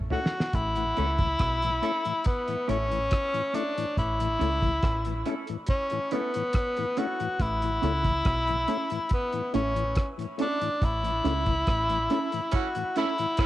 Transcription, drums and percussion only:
0.10 floor tom
0.26 snare
0.40 snare
0.53 kick, closed hi-hat
0.75 closed hi-hat
0.97 closed hi-hat
1.18 kick, closed hi-hat
1.39 kick, cross-stick, closed hi-hat
1.62 closed hi-hat
1.83 closed hi-hat
2.05 closed hi-hat
2.24 kick, closed hi-hat
2.48 closed hi-hat
2.69 closed hi-hat
2.92 closed hi-hat
3.11 kick, cross-stick, closed hi-hat
3.34 closed hi-hat
3.54 closed hi-hat
3.78 closed hi-hat
3.97 kick, closed hi-hat
4.20 closed hi-hat
4.41 closed hi-hat
4.62 kick, closed hi-hat
4.83 kick, cross-stick, closed hi-hat
5.05 closed hi-hat
5.26 closed hi-hat
5.47 closed hi-hat
5.67 kick, closed hi-hat
5.90 closed hi-hat
6.11 closed hi-hat
6.34 closed hi-hat
6.53 kick, cross-stick, closed hi-hat
6.76 closed hi-hat
6.97 closed hi-hat
7.20 closed hi-hat
7.40 kick, closed hi-hat
7.62 closed hi-hat
7.83 closed hi-hat
8.04 kick, closed hi-hat
8.25 kick, cross-stick, closed hi-hat
8.47 closed hi-hat
8.68 closed hi-hat
8.90 closed hi-hat
9.09 kick, closed hi-hat
9.32 closed hi-hat
9.54 closed hi-hat
9.76 closed hi-hat
9.96 kick, cross-stick, closed hi-hat
10.19 closed hi-hat
10.39 closed hi-hat
10.62 closed hi-hat
10.82 kick, closed hi-hat
11.04 closed hi-hat
11.25 closed hi-hat
11.46 kick, closed hi-hat
11.67 kick, cross-stick, closed hi-hat
11.89 closed hi-hat
12.10 closed hi-hat
12.32 closed hi-hat
12.52 kick, closed hi-hat
12.75 closed hi-hat
12.96 closed hi-hat
13.18 closed hi-hat
13.37 kick, cross-stick, closed hi-hat

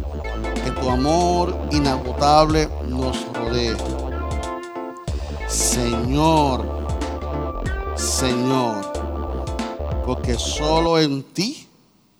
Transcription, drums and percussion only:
0.44 closed hi-hat
0.56 snare, closed hi-hat
0.76 closed hi-hat
0.88 kick
1.08 closed hi-hat
1.21 closed hi-hat
1.73 kick, closed hi-hat
1.85 snare, closed hi-hat
2.05 cross-stick
2.50 kick, closed hi-hat
3.02 snare, closed hi-hat
3.14 snare, closed hi-hat
3.34 cross-stick, closed hi-hat
3.46 cross-stick
3.67 cross-stick, closed hi-hat
3.75 closed hi-hat
3.79 closed hi-hat
3.85 closed hi-hat
3.89 closed hi-hat
3.99 closed hi-hat
4.31 kick, closed hi-hat
4.43 closed hi-hat
4.63 closed hi-hat
5.08 kick, closed hi-hat, crash
5.60 closed hi-hat
5.72 snare, closed hi-hat
5.92 closed hi-hat
6.04 kick
6.25 closed hi-hat
6.37 closed hi-hat
6.89 kick, closed hi-hat
7.01 snare, closed hi-hat
7.22 cross-stick
7.66 kick, closed hi-hat
8.18 snare, closed hi-hat
8.30 snare, closed hi-hat
8.50 cross-stick, closed hi-hat
8.52 closed hi-hat
8.54 closed hi-hat
8.56 closed hi-hat
8.57 closed hi-hat
8.59 closed hi-hat
8.61 closed hi-hat
8.82 closed hi-hat
8.95 closed hi-hat
9.47 kick, closed hi-hat
9.59 snare, closed hi-hat
9.91 kick
10.24 kick
10.34 closed hi-hat
10.76 closed hi-hat

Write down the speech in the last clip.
Que tu amor inagotable nos rodee. Señor, Señor, porque solo en ti